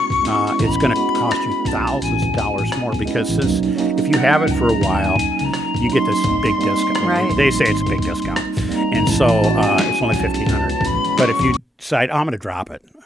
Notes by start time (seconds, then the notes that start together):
Already playing: G#3 B3 C#4 F#4 C#6
0.10 kick, closed hi-hat
0.23 G#3 B3 C#4 E4, closed hi-hat
0.47 closed hi-hat
0.58 A1 G#3 B3 C#4 E4, kick, closed hi-hat
0.62 B5
0.80 closed hi-hat
0.93 G#3 B3 C#4 F#4, closed hi-hat
1.15 closed hi-hat
1.31 cross-stick, closed hi-hat
1.52 closed hi-hat
1.65 B1 A5, kick, closed hi-hat
1.87 closed hi-hat
2.02 A1 G#5, closed hi-hat
2.22 kick, closed hi-hat
2.34 kick
2.38 closed hi-hat
2.58 A1, closed hi-hat
2.72 B1, cross-stick, closed hi-hat
2.92 B1, kick, closed hi-hat
3.05 G#3 B3 C#4 E4, closed hi-hat
3.28 A1, closed hi-hat
3.41 B1 F#3 A#3 C#4 D#4, kick, closed hi-hat
3.63 closed hi-hat
3.76 F#3 A#3 C#4 D#4, closed hi-hat
3.98 closed hi-hat
4.13 F#5, cross-stick, closed hi-hat
4.33 closed hi-hat
4.47 C#2 A#5, kick, closed hi-hat
4.69 closed hi-hat
4.81 D#2, kick, closed hi-hat
4.86 G#5
5.04 closed hi-hat
5.16 kick, closed hi-hat
5.39 C#2, closed hi-hat
5.44 A#5
5.54 cross-stick, closed hi-hat
5.74 kick, closed hi-hat
5.87 F#3 A#3 C#4 D#4, closed hi-hat
5.92 C6
6.12 closed hi-hat
6.23 G#1 G3 A#3 C4 D#4, kick, closed hi-hat
6.46 cross-stick, closed hi-hat
6.58 G3 A#3 C4 D#4, closed hi-hat
6.79 closed hi-hat
6.95 cross-stick, closed hi-hat
7.16 closed hi-hat
7.30 A#1, kick, closed hi-hat
7.51 closed hi-hat
7.65 G#1, closed hi-hat
7.86 kick, closed hi-hat
7.98 kick, closed hi-hat
8.22 G#1, closed hi-hat
8.36 A#1, cross-stick, closed hi-hat
8.57 A#1, kick, closed hi-hat
8.69 G3 A#3 C4, closed hi-hat
8.73 D#4 A#5
8.94 G1, closed hi-hat
9.05 A1 B2 G#3 B3 C#4 E4 A5, kick, closed hi-hat
9.26 closed hi-hat, muted conga, high conga
9.41 G#3 B3 C#4 F#4, closed hi-hat
9.63 G#5, closed hi-hat
9.77 snare, clap, closed hi-hat, muted conga, high conga
9.98 B1, closed hi-hat, muted conga
10.11 B1 A5, kick, snare, closed hi-hat, high conga
10.34 closed hi-hat
10.46 C#2, kick, closed hi-hat, muted conga, low conga
10.69 closed hi-hat, muted conga
10.81 A1, kick, closed hi-hat, high conga
10.85 B5
11.04 closed hi-hat, high conga
11.16 snare, clap, closed hi-hat, muted conga
11.21 C#6
11.39 G#1, kick, closed hi-hat, high conga
11.54 closed hi-hat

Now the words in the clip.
uh, it's going to cost you thousands of dollars more because since if you have it for a while, you get this big discount. Well, right. they, they, say it's a big discount, and so uh, it's only fifteen hundred. But if you decide I'm going to drop it,